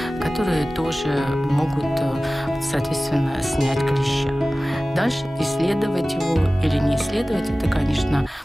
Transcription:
0.00 2.07 E3 medium
0.00 1.23 B3 soft
0.00 0.51 F#4 medium
0.00 0.20 G#4 medium
0.20 0.84 G#4 medium
0.52 1.24 F#4 medium
0.84 1.17 G#4 medium
1.17 3.75 C#3 medium
1.17 2.79 G#4 medium
1.49 2.14 C#4 soft
1.83 2.47 E4 medium
2.15 4.09 C#4 medium
2.47 3.12 E4 medium
2.80 3.44 G#4 medium
3.12 4.40 E4 medium
3.44 3.60 F#4 medium
3.60 3.75 G#4 soft
3.76 6.36 C#3 medium
3.76 5.38 G#4 medium
4.09 4.73 C#4 soft
4.41 5.06 E4 medium
4.73 6.69 C#4 soft
5.06 5.71 E4 medium
5.39 6.03 G#4 medium
5.71 7.00 E4 medium
6.04 6.20 F#4 medium
6.20 6.36 G#4 soft
6.36 7.62 F#1 medium
6.36 8.27 F#2 medium
6.36 7.97 F#4 medium
6.36 kick loud
6.69 7.33 A3 soft
7.00 7.64 C#4 medium
7.00 cross-stick medium
7.33 8.27 A3 medium
7.49 kick medium
7.65 8.27 F#1 medium
7.65 8.27 C#4 medium
7.65 kick medium
7.98 8.27 F#4 medium
7.98 kick medium

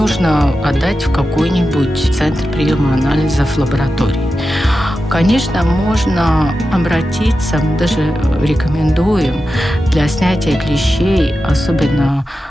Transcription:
0.00 2.02 G#2 medium
0.00 4.61 A#3 medium
0.00 0.39 E4 medium
0.00 4.61 E4 medium
0.00 0.12 F#4 medium
0.00 2.01 F#4 medium
0.08 0.37 G#1 medium
0.08 0.72 A#4 medium
0.08 0.76 C#5 medium
0.08 snare loud
0.08 closed hi-hat medium
0.41 0.69 G#1 medium
0.41 1.38 E4 medium
0.41 kick medium
0.41 closed hi-hat medium
0.73 1.02 G#1 loud
0.73 2.03 A#4 medium
0.73 1.26 A#4 medium
0.73 kick medium
0.73 closed hi-hat soft
1.06 1.35 G#1 medium
1.06 1.70 C#4 medium
1.06 kick medium
1.06 closed hi-hat soft
1.26 1.40 G#4 medium
1.38 1.68 A#1 medium
1.38 2.35 E4 medium
1.38 1.73 G#4 medium
1.38 snare loud
1.38 closed hi-hat medium
1.71 2.00 F#1 medium
1.71 3.65 C#4 medium
1.71 2.02 F#4 medium
1.71 closed hi-hat soft
2.04 2.33 G#1 medium
2.04 4.63 G#2 medium
2.04 3.31 F#4 medium
2.04 4.62 G#4 medium
2.04 2.68 A#4 medium
2.04 kick loud
2.04 closed hi-hat medium
2.36 2.65 G#1 medium
2.36 3.00 E4 medium
2.36 closed hi-hat soft
2.68 2.98 G#1 medium
2.68 3.32 A#4 medium
2.68 snare loud
2.68 closed hi-hat medium
3.01 3.30 G#1 medium
3.01 3.98 E4 medium
3.01 closed hi-hat medium
3.33 3.63 G#1 medium
3.33 4.64 A#4 medium
3.33 kick medium
3.33 closed hi-hat medium
3.66 3.99 G#1 medium
3.66 4.31 C#4 medium
3.66 closed hi-hat soft
3.99 4.28 A#1 medium
3.99 4.71 E4 medium
3.99 snare loud
3.99 closed hi-hat medium
4.31 4.61 F#1 medium
4.31 4.71 C#4 medium
4.31 closed hi-hat soft
4.64 4.93 G#1 loud
4.64 7.24 G#2 medium
4.64 9.82 G#3 medium
4.64 9.82 B3 medium
4.64 9.82 D#4 medium
4.64 12.09 F#4 medium
4.64 5.28 B4 medium
4.64 9.82 A#5 medium
4.64 kick loud
4.64 closed hi-hat medium
4.96 5.26 G#1 medium
4.96 5.61 D#4 medium
4.96 closed hi-hat soft
5.29 5.58 G#1 medium
5.29 5.94 B4 medium
5.29 snare loud
5.29 closed hi-hat medium
5.62 5.91 G#1 medium
5.62 6.59 D#4 medium
5.62 kick medium
5.62 closed hi-hat medium
5.94 6.23 G#1 medium
5.94 7.25 B4 medium
5.94 kick medium
5.94 closed hi-hat soft
6.27 6.56 G#1 medium
6.27 6.91 B3 medium
6.27 kick medium
6.27 closed hi-hat medium
6.60 6.89 A#1 medium
6.60 6.76 C#4 medium
6.60 snare medium
6.60 closed hi-hat medium
6.76 7.57 D#4 soft
6.93 7.22 F#1 medium
6.93 8.87 B3 medium
6.93 closed hi-hat soft
7.25 7.54 G#1 medium
7.25 9.85 G#2 medium
7.25 7.89 B4 medium
7.25 kick loud
7.25 closed hi-hat medium
7.58 7.87 G#1 medium
7.58 8.23 D#4 medium
7.58 closed hi-hat soft
7.90 8.19 G#1 medium
7.90 8.56 B4 medium
7.90 snare loud
7.90 closed hi-hat medium
8.23 8.52 G#1 medium
8.23 8.39 C#4 medium
8.23 kick medium
8.23 closed hi-hat medium
8.39 9.20 D#4 soft
8.56 8.85 G#1 medium
8.56 kick medium
8.56 closed hi-hat medium
8.88 9.17 G#1 medium
8.88 9.52 B3 medium
8.88 kick medium
8.88 closed hi-hat medium
9.21 9.50 A#1 medium
9.21 9.93 D#4 medium
9.21 9.56 B4 medium
9.21 snare medium
9.21 closed hi-hat medium
9.54 9.83 F#1 medium
9.54 9.93 B3 medium
9.54 10.56 A#4 medium
9.54 closed hi-hat soft
9.54 mid tom medium
9.70 floor tom medium
9.86 10.15 G#1 medium
9.86 12.09 G#2 medium
9.86 12.09 A#2 medium
9.86 12.09 E4 medium
9.86 10.50 A#4 medium
9.86 kick loud
9.86 closed hi-hat medium
10.18 10.48 G#1 medium
10.18 10.83 E4 soft
10.18 12.09 C#5 soft
10.18 closed hi-hat soft
10.51 10.80 G#1 medium
10.51 11.17 A#4 medium
10.51 11.20 E5 medium
10.51 snare loud
10.51 closed hi-hat medium
10.84 11.13 G#1 medium
10.84 11.81 E4 medium
10.84 kick medium
10.84 closed hi-hat medium
11.17 11.45 G#1 medium
11.17 11.85 C#5 medium
11.17 kick medium
11.17 closed hi-hat medium
11.49 11.78 G#1 medium
11.49 12.09 C#4 medium
11.49 kick medium
11.49 closed hi-hat soft
11.82 12.09 A#1 medium
11.82 12.09 E4 medium
11.82 12.09 B4 medium
11.82 snare loud
11.82 closed hi-hat medium

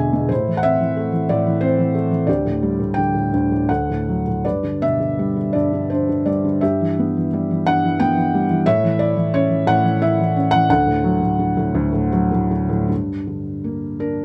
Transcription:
0.00 0.32 E2 medium
0.00 0.13 B2 medium
0.00 0.32 D3 medium
0.00 0.32 G#3 soft
0.00 0.32 G#4 soft
0.00 0.32 D5 medium
0.00 0.32 E5 medium
0.00 0.28 G#5 medium
0.13 0.30 B2 soft
0.29 1.28 A2 medium
0.29 1.25 E4 medium
0.29 0.57 C5 medium
0.47 0.79 E3 soft
0.57 0.64 F#5 medium
0.63 1.61 C4 soft
0.63 1.30 E5 medium
0.81 1.11 E3 soft
0.97 1.93 A3 medium
1.12 1.45 E3 medium
1.29 2.26 A2 medium
1.29 1.63 D5 medium
1.46 1.77 E3 medium
1.61 2.27 C4 medium
1.61 2.30 C5 medium
1.79 2.10 E3 medium
1.95 2.27 A3 medium
2.11 2.27 E3 medium
2.27 3.32 D2 medium
2.27 3.29 G4 medium
2.27 2.98 D5 medium
2.45 2.78 A2 soft
2.63 3.66 G3 medium
2.80 3.13 A2 soft
2.94 3.68 D3 soft
2.94 3.70 G5 medium
3.15 3.50 A2 soft
3.34 3.69 D2 medium
3.52 3.69 A2 soft
3.69 4.43 D2 medium
3.69 4.41 A4 soft
3.69 4.22 F#5 medium
3.89 4.26 A2 soft
4.09 4.44 F#3 soft
4.27 4.45 A2 soft
4.45 5.54 G2 soft
4.45 5.51 B4 soft
4.45 4.83 D5 medium
4.63 4.99 D3 soft
4.82 6.23 B2 soft
4.82 5.57 E5 medium
5.00 5.35 D3 soft
5.19 6.24 G3 soft
5.36 5.72 D3 soft
5.53 6.59 G2 medium
5.53 5.91 D5 medium
5.73 6.08 D3 soft
5.90 6.60 D4 medium
5.90 6.27 C5 medium
6.09 6.43 D3 soft
6.26 6.61 G3 soft
6.26 6.63 D5 medium
6.44 6.62 D3 soft
6.61 7.66 G2 medium
6.61 7.62 G4 medium
6.61 7.27 E5 medium
6.81 7.15 E3 soft
6.99 7.99 B3 medium
7.17 7.49 E3 soft
7.33 8.33 G3 medium
7.51 7.83 E3 soft
7.67 8.64 G2 medium
7.67 8.00 F#5 loud
7.84 8.16 E3 medium
8.00 8.64 B3 medium
8.00 8.46 G5 medium
8.17 8.49 E3 soft
8.34 8.66 G3 medium
8.50 8.66 E3 medium
8.66 9.65 A2 medium
8.66 9.32 C#5 medium
8.66 9.01 E5 loud
8.84 9.15 E3 medium
8.99 10.00 E4 medium
8.99 9.35 D5 medium
9.16 9.49 E3 medium
9.34 10.35 C#4 medium
9.34 9.69 C#5 medium
9.50 9.83 E3 soft
9.67 10.66 A2 medium
9.67 10.03 F#5 loud
9.84 10.18 E3 medium
10.02 10.68 E4 medium
10.02 10.55 E5 medium
10.20 10.52 E3 medium
10.36 10.69 C#4 medium
10.51 10.70 E3 medium
10.51 10.69 F#5 loud
10.69 11.73 D2 medium
10.69 12.10 A4 medium
10.69 12.09 F#5 loud
10.86 11.20 A2 medium
11.04 12.11 F#3 medium
11.21 11.55 A2 soft
11.39 12.50 D3 medium
11.57 11.91 A2 medium
11.75 12.87 D2 medium
11.93 12.31 A2 medium
12.12 12.88 F#3 medium
12.32 12.68 A2 medium
12.51 12.89 D3 medium
12.69 12.89 A2 medium
12.88 14.24 G2 soft
13.27 14.24 D3 soft
13.64 14.24 A#3 soft
14.00 14.24 D4 soft
14.00 14.24 A#4 medium

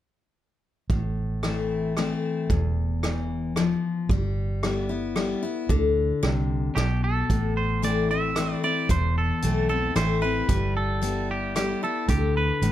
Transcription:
0.90 2.14 A1 medium
0.90 1.92 A2 medium
0.90 kick medium
1.43 1.94 E3 soft
1.43 1.95 A3 medium
1.43 1.95 C4 soft
1.43 1.95 E4 soft
1.43 cross-stick medium
1.97 2.48 E3 medium
1.97 2.48 A3 soft
1.97 2.48 C4 medium
1.97 2.48 E4 medium
1.97 cross-stick medium
2.50 3.74 E1 medium
2.50 3.52 E2 medium
2.50 kick medium
3.03 3.54 E3 medium
3.03 cross-stick medium
3.56 4.08 F3 medium
3.56 cross-stick medium
4.09 5.33 G1 medium
4.09 4.62 G3 medium
4.09 kick medium
4.63 4.89 G3 medium
4.63 4.90 B3 medium
4.63 4.88 E4 medium
4.63 cross-stick medium
4.89 5.16 B3 soft
4.89 5.15 E4 soft
5.16 5.42 G3 medium
5.16 5.42 B3 medium
5.16 5.41 E4 medium
5.16 cross-stick medium
5.43 5.70 B3 soft
5.43 5.69 E4 soft
5.69 6.11 D2 medium
5.69 6.71 D3 medium
5.69 kick medium
6.23 6.69 C2 medium
6.23 6.74 C3 medium
6.23 cross-stick medium
6.76 7.22 B1 medium
6.76 7.28 B2 medium
6.76 7.01 G4 medium
6.76 cross-stick medium
7.04 7.53 A4 medium
7.30 8.54 A1 medium
7.30 8.32 A2 medium
7.30 kick medium
7.30 closed hi-hat medium
7.57 7.84 C5 medium
7.82 8.08 E3 soft
7.82 8.09 A3 medium
7.82 8.09 C4 medium
7.82 8.09 E4 medium
7.82 8.10 D5 medium
7.82 closed hi-hat soft
8.11 8.37 C4 soft
8.11 8.36 E4 soft
8.11 8.54 E5 medium
8.36 8.62 E3 soft
8.36 8.63 A3 medium
8.36 8.63 C4 medium
8.36 8.62 E4 medium
8.36 cross-stick medium
8.36 closed hi-hat soft
8.54 8.64 D5 medium
8.64 8.90 C4 soft
8.64 8.89 E4 medium
8.64 8.91 D5 medium
8.89 9.31 E1 medium
8.89 9.91 E2 medium
8.89 9.17 C5 medium
8.89 kick medium
8.89 closed hi-hat medium
9.18 9.68 A4 medium
9.42 9.89 B1 medium
9.42 9.69 E3 soft
9.42 9.69 A3 medium
9.42 9.70 C4 medium
9.42 9.68 E4 medium
9.42 closed hi-hat medium
9.69 9.96 C4 soft
9.69 9.95 E4 soft
9.69 9.95 A4 medium
9.96 10.41 A1 medium
9.96 10.22 E3 medium
9.96 10.22 A3 medium
9.96 10.23 C4 medium
9.96 10.21 E4 medium
9.96 10.21 C5 medium
9.96 cross-stick medium
9.96 closed hi-hat medium
10.22 10.49 C4 soft
10.22 10.48 E4 medium
10.22 10.76 B4 medium
10.49 11.73 G1 medium
10.49 11.00 G3 medium
10.49 kick medium
10.49 closed hi-hat medium
10.77 11.31 A4 medium
11.02 11.53 G3 medium
11.02 11.54 B3 soft
11.02 11.54 E4 medium
11.02 closed hi-hat medium
11.31 11.55 G4 medium
11.56 11.82 G3 medium
11.56 11.82 B3 medium
11.56 11.81 E4 medium
11.56 11.83 G4 medium
11.56 cross-stick medium
11.56 closed hi-hat medium
11.83 12.09 B3 soft
11.83 12.09 E4 medium
11.83 12.08 A4 medium
12.08 12.50 D2 medium
12.08 12.71 D3 medium
12.08 12.35 G4 medium
12.08 kick loud
12.08 closed hi-hat medium
12.37 12.71 B4 medium
12.62 12.71 A1 medium
12.62 12.71 A2 medium
12.62 closed hi-hat soft

